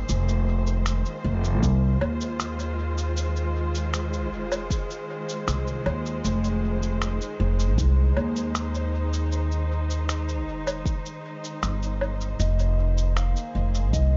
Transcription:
0.00 14.16 D#3 medium
0.00 2.62 A#3 medium
0.00 1.53 G#4 medium
0.00 0.10 C5 medium
0.00 14.16 C5 medium
0.09 1.02 F1 medium
0.09 shaker medium
0.28 shaker soft
0.67 shaker soft
0.75 12.40 G#3 medium
0.86 finger snap medium
0.86 shaker medium
1.03 7.32 F4 medium
1.03 shaker soft
1.24 1.63 F1 loud
1.44 shaker soft
1.63 1.97 C2 medium
1.63 kick loud
1.63 shaker medium
2.01 4.32 D#2 loud
2.01 low woodblock medium
2.21 shaker soft
2.40 finger snap medium
2.40 shaker medium
2.59 shaker soft
2.98 shaker soft
3.17 shaker medium
3.36 shaker soft
3.75 shaker soft
3.94 finger snap medium
3.94 shaker medium
4.13 shaker soft
4.32 4.66 F1 loud
4.52 low woodblock medium
4.52 shaker soft
4.71 kick loud
4.71 shaker medium
4.90 shaker soft
5.29 shaker soft
5.48 5.81 C2 medium
5.48 finger snap medium
5.48 shaker medium
5.67 shaker soft
5.86 6.20 D#2 loud
5.86 low woodblock medium
6.06 shaker soft
6.24 7.17 F1 loud
6.24 shaker medium
6.44 shaker soft
6.83 shaker soft
7.02 finger snap medium
7.02 shaker medium
7.09 14.16 D#4 medium
7.21 shaker soft
7.40 7.78 F1 loud
7.59 shaker soft
7.78 8.12 C2 medium
7.78 kick loud
7.78 shaker medium
8.17 10.47 D#2 loud
8.17 low woodblock medium
8.36 shaker soft
8.55 finger snap medium
8.55 shaker medium
8.75 shaker soft
9.13 shaker soft
9.32 shaker soft
9.52 shaker soft
9.90 shaker soft
10.09 finger snap medium
10.09 shaker medium
10.29 shaker soft
10.47 10.81 F1 loud
10.67 low woodblock medium
10.67 shaker soft
10.86 kick loud
10.86 shaker soft
11.06 shaker soft
11.44 shaker soft
11.63 12.36 G1 medium
11.63 finger snap medium
11.63 shaker medium
11.82 shaker soft
12.01 low woodblock medium
12.21 shaker soft
12.40 13.32 F1 loud
12.40 13.16 D#5 medium
12.40 shaker medium
12.59 shaker soft
12.98 shaker soft
13.16 13.93 F5 medium
13.16 finger snap medium
13.16 shaker soft
13.27 14.16 A#3 medium
13.35 14.16 G#4 medium
13.35 shaker soft
13.55 13.93 F1 loud
13.75 shaker soft
13.93 14.16 C2 medium
13.93 14.16 D#5 medium
13.93 kick loud
13.93 shaker soft

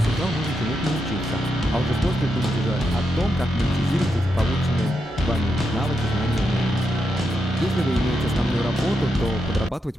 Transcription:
0.04 1.59 B0 medium
0.04 1.61 B1 loud
0.04 1.61 F#2 loud
0.04 1.62 B2 loud
0.04 kick loud
0.04 crash loud
0.44 ride medium
0.84 snare loud
0.84 ride medium
1.23 ride medium
1.61 1.99 D1 loud
1.61 2.00 D2 loud
1.61 2.01 A2 loud
1.61 2.01 D3 loud
1.61 kick loud
1.61 ride loud
2.01 2.77 C1 medium
2.01 2.79 C2 medium
2.01 2.80 G2 medium
2.01 2.80 C3 loud
2.01 kick loud
2.01 ride medium
2.42 snare loud
2.42 ride loud
2.81 3.56 F1 medium
2.81 3.59 F2 medium
2.81 3.59 C3 loud
2.81 3.59 F3 loud
2.81 kick loud
2.81 crash loud
3.21 kick loud
3.59 3.97 F#1 loud
3.59 3.98 F#2 loud
3.59 3.99 C#3 loud
3.59 3.99 F#3 loud
3.59 kick loud
3.59 ride medium
3.99 4.37 B0 medium
3.99 4.32 B1 medium
3.99 4.32 F#2 medium
3.99 snare loud
3.99 ride loud
4.39 4.76 F1 loud
4.39 4.78 F2 loud
4.39 4.78 C3 loud
4.39 4.78 F3 loud
4.39 kick loud
4.39 ride medium
4.78 ride loud
5.18 5.55 E1 medium
5.18 5.56 E2 medium
5.18 5.57 B2 loud
5.18 5.57 E3 loud
5.18 kick loud
5.18 ride medium
5.58 6.33 D1 loud
5.58 6.36 D2 loud
5.58 6.36 A2 loud
5.58 6.36 D3 loud
5.58 snare loud
5.58 ride loud
5.98 ride medium
6.37 7.92 B0 medium
6.37 7.94 B1 loud
6.37 7.95 F#2 loud
6.37 7.95 B2 loud
6.37 kick loud
6.37 ride loud
6.77 ride medium
7.17 snare loud
7.17 ride loud
7.57 ride medium
7.96 8.33 D1 loud
7.96 8.34 D2 loud
7.96 8.34 A2 loud
7.96 8.35 D3 loud
7.96 kick loud
7.96 ride loud
8.35 9.11 C1 medium
8.35 9.13 C2 loud
8.35 9.14 G2 loud
8.35 9.14 C3 loud
8.35 kick loud
8.35 ride medium
8.76 snare loud
8.76 ride loud
9.15 9.69 F1 medium
9.15 9.69 F2 loud
9.15 9.69 C3 loud
9.15 9.69 F3 loud
9.15 kick loud
9.15 ride medium
9.55 kick loud
9.55 ride loud

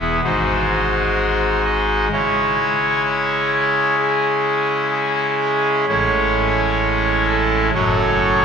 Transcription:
0.00 0.21 E1 soft
0.00 0.21 E2 soft
0.00 0.20 B3 soft
0.00 0.20 E4 soft
0.00 0.17 G#4 medium
0.24 2.08 G#1 soft
0.24 2.08 G#2 medium
0.24 2.08 G#3 soft
0.24 2.08 D#4 soft
0.24 2.08 F#4 soft
0.24 1.61 C5 medium
1.65 2.05 D#5 medium
2.12 5.85 C#3 soft
2.12 5.85 G#3 soft
2.12 5.85 C#4 soft
2.12 5.85 E4 soft
2.12 3.02 C#5 medium
3.04 3.96 C#5 medium
3.98 4.89 G#4 medium
4.91 5.86 G#4 medium
5.89 7.71 A1 soft
5.89 7.71 A2 medium
5.89 7.71 G#3 soft
5.89 7.71 C#4 soft
5.89 7.71 E4 soft
5.89 7.26 C#5 medium
7.29 7.68 A4 loud
7.74 8.45 F#1 medium
7.74 8.45 F#2 medium
7.74 8.45 F#3 soft
7.74 8.45 C#4 soft
7.74 8.45 A4 soft
7.74 8.45 C#5 loud

